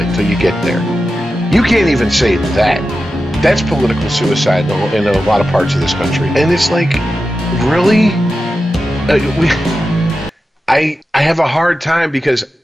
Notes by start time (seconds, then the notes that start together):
Already playing: A#1 A#2 F3 A#3 C#4 F4 A#4
0.03 G5
0.08 snare
0.18 A#2 F3 F5, crash
0.35 A#4
0.40 A#2 F3 A#3 C#4 F4 A#4, kick
0.47 F5
0.62 A#2 F3 A#4, snare, crash
0.80 A4
0.86 A#2 F3 A#3 C#4 F4 A#4
0.93 A#4
1.08 A#2 F3 A#3 A4, crash
1.24 G#4
1.31 A#2 F3 A#3 C#4 F4 A#4
1.42 G4
1.53 C#2 C#3 G#3 C#4 C5, kick, crash
1.70 C#5
1.76 C#3 G#3 C#4 F4 G#4
1.98 C#3 G#3, crash
2.20 C#2 C#3 G#3 C#4 F4 G#4, kick
2.42 C#3 G#3, snare, crash
2.65 G1 C#3 G#3 C#4 F4 G#4
2.89 F1 C#3 G#3 C#4, crash
3.12 E1 C#3 G#3 C#4 F4 G#4
3.33 D2 A2 D3, kick, crash
3.56 D2 A2
3.69 snare
3.79 D2 A2, crash
4.01 D2 A2 D3, kick
4.23 D2 A2, snare, crash
4.47 D2 A2
4.68 D2 A2 D3, crash
4.91 D2 A2
5.02 A5
5.13 F#1 F#2 C#3 F#3, kick, crash
5.18 F#5
5.34 F#2 C#3 F5
5.50 F#5
5.59 F#2 C#3, crash
5.65 F5
5.81 F#1 F#2 C#3 F#3 A4, kick
5.93 F5
6.03 F#2 C#3, snare, crash
6.11 A4
6.22 A4
6.28 F#2 C#3
6.38 A4
6.49 F#2 C#3 F#3 A4, crash
6.66 A4
6.73 F#2 C#3
6.79 F#4
6.94 A#1 A#2 F3 A#3 A#4, kick, crash
7.09 A#4
7.17 A#2 F3
7.39 A#2 F3, crash
7.62 A#2 F3 A#3, kick
7.84 A#2 F3, snare, crash
8.07 A#2 F3
8.29 A#2 F3 A#3, crash
8.52 A#2 F3
8.74 C#2 C#3 G#3 C#4, kick, crash
8.97 C#3 G#3 C#5 F5
9.19 C#3 G#3 C#5 F5, crash
9.41 A#1 C#3 G#3 C#4, kick
9.45 G#4 C#5
9.64 A1 A2 E3 A3 A4, snare, crash
9.69 C#5
9.86 A2 E3
9.91 C#5
10.10 G1 A2 E3 A3, crash